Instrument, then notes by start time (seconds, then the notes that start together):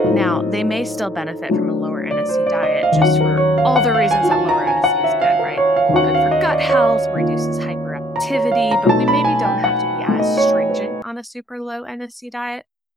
grand piano
Already playing: A4 C5 D#5
0.04 A2 F#3 C4 D#4
1.49 F#3 A3 D4
2.11 D5
2.29 C5
2.47 D5
2.63 D#5
2.83 F5
2.92 D#2
2.96 D#3 C#4
3.02 F#3 F#5
3.21 A#4
3.37 C#5
3.58 F5
3.76 F#5
3.94 F5
4.11 G#5
4.21 D#4 F4 F#4
4.31 A5
4.49 A#5
4.67 G#5
4.84 F#5
5.04 E5
5.21 F5
5.39 A#4
5.57 C#5
5.76 F5
5.89 D#2 D#3 C#4
5.94 F#4 F#5
6.15 F5
6.31 D#5
6.51 D5
6.69 C#5
7.15 D#3 A#3 F4
8.16 A#5
8.34 C#5
8.52 F5
8.71 A#5
8.85 B2 F#3 A3 D#4
8.89 A5
9.08 B5
9.24 G#5
9.45 G5
9.64 F#5
10.08 A3 B3 D#4
10.20 D#5
10.37 C#5
10.69 B4